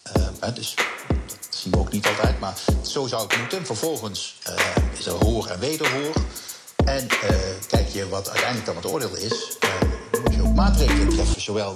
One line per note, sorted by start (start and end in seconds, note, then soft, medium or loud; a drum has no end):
0.16 kick loud
0.16 shaker soft
0.35 shaker soft
0.67 shaker medium
0.79 clap medium
0.79 shaker soft
0.98 shaker soft
1.10 kick medium
1.30 shaker medium
1.43 shaker soft
1.62 shaker soft
1.74 kick medium
1.93 shaker medium
2.05 clap medium
2.05 shaker medium
2.24 kick medium
2.24 shaker soft
2.56 shaker medium
2.68 kick loud
2.68 shaker medium
2.88 shaker soft
3.19 shaker medium
3.32 clap loud
3.32 shaker soft
3.51 shaker soft
3.83 shaker medium
3.96 shaker medium
4.15 shaker soft
4.47 shaker medium
4.59 clap medium
4.59 shaker medium
4.77 kick loud
4.77 shaker soft
5.10 shaker medium
5.22 kick loud
5.22 shaker medium
5.42 shaker soft
5.73 shaker medium
5.85 clap medium
5.85 shaker medium
6.04 shaker soft
6.16 kick medium
6.36 shaker medium
6.49 shaker medium
6.68 shaker soft
6.79 kick medium
6.99 shaker medium
7.11 clap loud
7.11 shaker medium
7.30 kick loud
7.30 shaker soft
7.62 shaker medium
7.74 kick loud
7.74 shaker medium
7.94 shaker soft
8.25 shaker medium
8.37 clap medium
8.37 shaker medium
8.57 shaker soft
8.88 shaker medium
9.01 shaker medium
9.20 shaker soft
9.31 cross-stick medium
9.51 shaker medium
9.63 cross-stick medium
9.63 clap medium
9.63 shaker medium
9.82 kick loud
9.82 cross-stick medium
9.82 shaker soft
10.14 cross-stick medium
10.14 shaker medium
10.26 11.17 A1 loud
10.26 10.43 A3 medium
10.26 kick loud
10.26 shaker soft
10.45 10.57 A3 medium
10.45 shaker soft
10.58 10.69 G3 medium
10.77 shaker medium
10.89 11.06 D4 loud
10.89 clap medium
10.89 shaker medium
11.08 11.34 E4 medium
11.08 shaker soft
11.21 11.34 A1 loud